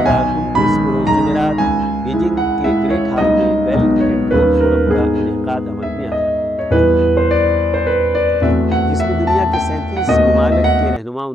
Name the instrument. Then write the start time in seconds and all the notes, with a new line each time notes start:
grand piano
0.06 B1 G#5
0.55 D#3 G#3 D#4 B5
1.07 D#3 G#3 D#4 A#5
1.58 C#2 G#5
2.13 G#3 E4
2.37 F#5
2.64 G#3 E4 E5
2.90 C#5
3.18 C#2 G3 A#3 D#4 D#5
3.74 B1 G#3 B3 D#4
4.01 C#5
4.31 D#2 G3 C#4 D#4 B4
4.60 A#4
4.87 G#2 G#3 B3 D#4 G#4
5.83 E5
6.12 D#5
6.59 C#5
6.70 E2 G3 B3 E4 B4
7.17 C5
7.31 D5
7.74 C5
7.87 B4
8.15 D5
8.41 E2 A3 C4 F#4 E5
8.72 F#5
9.00 E5
9.27 A5
9.53 G5
9.97 F#5
10.07 D#2 A3 B3 F#4 D#5
10.52 E5
10.64 F#5